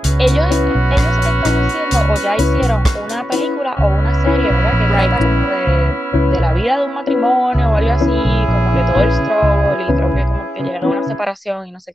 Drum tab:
HH |xxx-xxxxxxxxxxx-|----------------|----------------|
SD |----r-r-----r---|----------------|----------------|
BD |----o-------o---|----------------|----------------|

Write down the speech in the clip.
ellos, ellos están haciendo o ya hicieron una película o una serie, ¿verdad? Que trata como de, de, la vida de un matrimonio o algo así, como que todo el struggle y creo que como que llegan a una separación y no sé